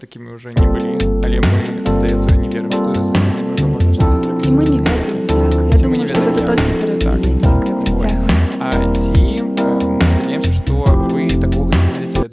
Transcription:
0.56 0.73 G1 loud
0.56 1.81 G3 medium
0.56 1.81 A#3 medium
0.56 1.81 C4 medium
0.56 1.82 F4 medium
0.56 1.82 A4 loud
0.56 kick loud
0.56 closed hi-hat soft
0.80 closed hi-hat soft
1.00 1.45 G1 medium
1.00 closed hi-hat medium
1.23 closed hi-hat soft
1.43 1.59 G2 medium
1.43 snare loud
1.43 closed hi-hat soft
1.65 closed hi-hat soft
1.85 2.41 G1 medium
1.85 2.67 G3 medium
1.85 2.67 A#3 medium
1.85 2.67 C4 medium
1.85 2.67 F4 medium
1.85 2.67 A4 medium
1.85 closed hi-hat medium
2.09 closed hi-hat soft
2.29 kick loud
2.29 closed hi-hat medium
2.52 closed hi-hat soft
2.70 3.95 G3 medium
2.70 3.95 A#3 medium
2.70 3.95 C4 medium
2.70 3.96 F4 medium
2.70 3.96 A4 medium
2.70 closed hi-hat medium
2.94 3.11 G2 soft
2.94 closed hi-hat soft
3.15 3.30 G2 medium
3.15 snare loud
3.15 closed hi-hat soft
3.37 closed hi-hat soft
3.58 3.73 D2 loud
3.58 closed hi-hat medium
3.80 3.94 F2 medium
3.80 closed hi-hat soft
3.98 4.16 D2 medium
3.98 5.23 F3 medium
3.98 5.24 C4 medium
3.98 5.24 D4 medium
3.98 5.24 E4 medium
3.98 5.25 A4 loud
3.98 kick loud
3.98 closed hi-hat medium
4.23 closed hi-hat soft
4.43 4.87 D2 medium
4.43 closed hi-hat medium
4.66 closed hi-hat soft
4.86 5.02 D1 medium
4.86 snare loud
4.86 closed hi-hat soft
5.09 closed hi-hat soft
5.28 5.83 D2 medium
5.28 6.09 F3 medium
5.28 6.10 C4 medium
5.28 6.10 D4 medium
5.28 6.10 E4 medium
5.28 6.10 A4 medium
5.28 closed hi-hat medium
5.51 closed hi-hat soft
5.72 kick loud
5.72 closed hi-hat medium
5.95 closed hi-hat soft
6.13 7.38 F3 medium
6.13 7.38 C4 medium
6.13 7.38 D4 medium
6.13 7.39 E4 medium
6.13 7.39 A4 medium
6.13 snare medium
6.13 closed hi-hat medium
6.38 6.54 D1 soft
6.38 closed hi-hat medium
6.58 6.73 D1 medium
6.58 snare loud
6.58 closed hi-hat soft
6.81 closed hi-hat soft
7.01 7.16 A1 loud
7.01 closed hi-hat medium
7.23 7.37 C2 medium
7.23 closed hi-hat soft
7.43 7.59 E1 loud
7.43 8.67 G3 medium
7.43 8.67 A#3 medium
7.43 8.67 C4 medium
7.43 8.68 E4 medium
7.43 8.68 A#4 loud
7.43 kick loud
7.43 closed hi-hat soft
7.66 closed hi-hat soft
7.86 8.31 E1 medium
7.86 closed hi-hat medium
8.09 closed hi-hat soft
8.29 8.45 E2 medium
8.29 snare loud
8.29 closed hi-hat soft
8.52 closed hi-hat soft
8.72 9.26 E1 medium
8.72 9.53 G3 medium
8.72 9.53 A#3 medium
8.72 9.53 C4 medium
8.72 9.53 E4 medium
8.72 9.54 A#4 medium
8.72 closed hi-hat medium
8.95 closed hi-hat soft
9.15 kick loud
9.15 closed hi-hat soft
9.37 closed hi-hat soft
9.57 10.41 G3 medium
9.57 10.41 A#3 medium
9.57 10.41 C4 medium
9.57 10.41 E4 medium
9.57 10.41 A#4 medium
9.57 closed hi-hat medium
9.80 9.97 E2 soft
9.80 closed hi-hat soft
10.01 10.16 E2 medium
10.01 snare loud
10.01 closed hi-hat soft
10.23 closed hi-hat soft
10.44 10.59 F1 loud
10.44 closed hi-hat medium
10.67 10.80 C2 medium
10.67 closed hi-hat soft
10.85 11.02 F1 loud
10.85 12.09 F3 medium
10.85 12.10 A3 medium
10.85 12.10 C4 medium
10.85 12.10 E4 medium
10.85 12.11 G4 loud
10.85 kick loud
10.85 closed hi-hat soft
11.09 closed hi-hat soft
11.29 11.73 F1 medium
11.29 closed hi-hat medium
11.52 closed hi-hat soft
11.72 11.88 F2 medium
11.72 snare loud
11.72 closed hi-hat soft
11.95 closed hi-hat soft
12.14 12.23 F1 medium
12.14 12.23 F3 medium
12.14 12.23 A3 medium
12.14 12.23 C4 medium
12.14 12.23 E4 medium
12.14 12.23 G4 medium
12.14 closed hi-hat medium

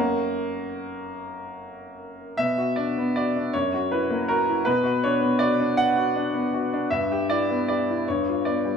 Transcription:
0.00 2.31 F#2 soft
0.00 1.14 A#3 medium
0.00 2.32 A#4 soft
0.00 2.32 C#5 soft
0.00 2.32 F#5 soft
2.37 3.50 B2 soft
2.37 2.76 E5 medium
2.58 2.88 F#4 soft
2.76 3.08 D4 soft
2.76 3.14 D5 medium
2.98 3.27 B3 soft
3.16 3.47 F#4 soft
3.16 3.54 D5 medium
3.36 3.54 D4 soft
3.53 4.64 F#2 medium
3.53 3.91 C#5 medium
3.74 4.03 F#4 soft
3.92 4.22 E4 soft
3.92 4.29 B4 medium
4.10 4.40 A#3 soft
4.28 4.59 F#4 soft
4.28 4.66 A#4 medium
4.49 4.67 E4 soft
4.65 6.86 B2 medium
4.65 5.03 B4 medium
4.84 5.14 F#4 soft
5.04 5.34 D4 soft
5.04 5.41 C#5 medium
5.21 5.51 B3 soft
5.39 5.71 F#4 soft
5.39 5.77 D5 medium
5.60 6.14 D4 soft
5.77 6.90 F#5 loud
5.97 6.27 F#4 soft
6.16 6.46 D4 soft
6.34 6.64 B3 soft
6.54 6.83 F#4 soft
6.73 6.91 D4 soft
6.90 8.02 G2 medium
6.90 7.28 E5 medium
7.12 7.41 G4 soft
7.30 7.60 E4 soft
7.30 7.67 D5 medium
7.51 7.80 B3 soft
7.68 7.99 G4 soft
7.68 8.06 D5 medium
7.90 8.07 E4 soft
8.08 8.76 G2 medium
8.08 8.45 C#5 medium
8.29 8.57 F4 soft
8.45 8.76 B3 soft
8.45 8.76 D5 medium
8.65 8.76 G3 soft

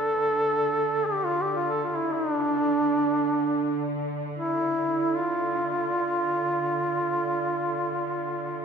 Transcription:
0.00 8.64 D3 soft
0.00 1.07 A4 medium
1.06 1.26 G4 medium
1.24 1.43 F4 medium
1.41 1.52 G4 medium
1.52 1.70 F4 medium
1.52 1.57 G4 soft
1.68 1.83 A4 medium
1.82 1.98 F4 medium
1.97 2.15 E4 medium
2.14 2.33 D#4 medium
2.33 4.06 D4 medium
4.38 5.18 E4 medium
5.16 8.64 F4 medium

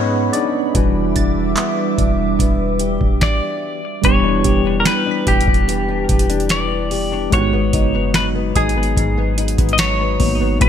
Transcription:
0.00 0.30 G#2 loud
0.00 0.75 G#2 medium
0.00 0.74 F#3 medium
0.00 0.71 G#3 medium
0.00 0.76 B3 medium
0.00 1.57 B3 medium
0.00 0.77 C#4 medium
0.00 0.32 D#4 medium
0.00 0.76 D#4 medium
0.00 0.71 F#4 medium
0.00 0.72 G#4 medium
0.00 0.76 B4 medium
0.00 0.77 C#5 loud
0.00 0.77 D#5 loud
0.00 0.72 F#5 medium
0.00 0.72 B5 medium
0.33 0.74 D4 medium
0.33 0.83 D#4 medium
0.33 1.94 D5 medium
0.33 closed hi-hat medium
0.75 1.14 E1 loud
0.75 3.80 E3 medium
0.75 4.00 G3 medium
0.75 3.19 G3 medium
0.75 4.00 D4 medium
0.75 4.00 F#4 medium
0.75 3.19 E5 medium
0.75 3.19 D6 medium
0.75 kick loud
0.75 closed hi-hat medium
1.16 1.55 E1 loud
1.16 1.98 D4 medium
1.16 3.21 A6 medium
1.16 kick medium
1.16 closed hi-hat medium
1.57 2.39 B3 medium
1.57 clap loud
1.57 closed hi-hat medium
1.98 2.38 E1 loud
1.98 3.80 D4 medium
1.98 kick medium
1.98 closed hi-hat medium
2.39 2.98 E1 loud
2.39 3.80 B3 medium
2.39 kick medium
2.39 closed hi-hat medium
2.79 3.80 G4 medium
2.79 closed hi-hat medium
3.01 3.21 E1 loud
3.01 kick medium
3.21 4.04 D5 medium
3.21 kick loud
3.21 snare medium
4.02 4.43 E1 loud
4.02 5.67 E3 medium
4.02 7.27 G3 medium
4.02 7.28 B3 medium
4.02 7.29 D4 medium
4.02 4.75 C#5 loud
4.02 kick loud
4.02 closed hi-hat medium
4.06 7.30 G4 medium
4.24 4.64 D4 medium
4.44 4.84 E1 loud
4.44 5.26 G4 medium
4.44 kick medium
4.44 closed hi-hat medium
4.65 5.05 D4 medium
4.80 4.86 A#4 medium
4.85 6.50 B3 medium
4.85 5.29 B4 medium
4.85 6.91 G6 medium
4.85 snare loud
4.85 closed hi-hat medium
5.06 5.46 D4 medium
5.11 7.13 B6 medium
5.27 6.06 E1 loud
5.27 6.08 G4 medium
5.27 6.54 G4 medium
5.27 kick medium
5.27 closed hi-hat medium
5.41 closed hi-hat medium
5.47 5.87 D4 medium
5.47 kick loud
5.54 closed hi-hat soft
5.68 7.40 E3 medium
5.68 closed hi-hat medium
5.88 6.28 D4 medium
6.09 7.28 E1 loud
6.09 6.90 G4 medium
6.09 kick medium
6.09 closed hi-hat medium
6.19 closed hi-hat medium
6.30 6.69 D4 medium
6.30 closed hi-hat medium
6.40 closed hi-hat soft
6.49 7.53 B3 medium
6.49 7.33 D5 loud
6.49 snare loud
6.49 closed hi-hat medium
6.71 7.11 D4 medium
6.91 7.41 G4 medium
6.91 open hi-hat medium
7.12 7.41 D4 medium
7.30 7.72 G#1 loud
7.30 8.96 G#2 medium
7.30 10.15 G#3 medium
7.30 10.16 B3 medium
7.30 10.16 D#4 medium
7.30 8.11 C#5 loud
7.30 9.37 F#6 medium
7.30 kick loud
7.30 closed hi-hat medium
7.35 10.17 F#4 medium
7.53 7.93 B3 medium
7.73 8.52 F#1 loud
7.73 8.54 D#4 medium
7.73 kick medium
7.73 closed hi-hat medium
7.94 8.34 B3 medium
8.14 9.78 F#3 medium
8.14 8.26 B4 medium
8.14 snare loud
8.14 closed hi-hat medium
8.35 8.75 B3 medium
8.56 8.95 G#1 loud
8.56 9.37 D#4 medium
8.56 9.76 G#4 medium
8.56 10.60 D#6 medium
8.56 kick loud
8.56 closed hi-hat medium
8.69 closed hi-hat medium
8.76 9.16 B3 medium
8.83 closed hi-hat soft
8.97 9.56 G#1 loud
8.97 10.61 G#2 medium
8.97 kick loud
8.97 closed hi-hat medium
9.17 9.57 B3 medium
9.38 10.19 D#4 medium
9.38 closed hi-hat medium
9.48 closed hi-hat medium
9.58 10.18 G#1 loud
9.58 9.98 B3 medium
9.58 kick loud
9.58 closed hi-hat medium
9.69 closed hi-hat soft
9.73 9.79 D#5 medium
9.78 10.69 F#3 medium
9.78 10.57 C#5 loud
9.78 snare loud
9.78 closed hi-hat medium
9.99 10.39 B3 medium
10.19 10.59 G#1 loud
10.19 10.61 A#3 medium
10.19 10.61 B3 soft
10.19 10.69 D#4 medium
10.19 10.61 D#4 soft
10.19 10.62 F#4 medium
10.19 kick loud
10.19 open hi-hat medium
10.40 10.69 B3 medium
10.59 10.69 A1 loud
10.59 10.69 A2 medium
10.59 10.69 A3 medium
10.59 10.69 C4 medium
10.59 10.69 E4 medium
10.59 10.69 C5 loud
10.59 kick loud
10.59 closed hi-hat medium
10.64 10.69 F#4 medium

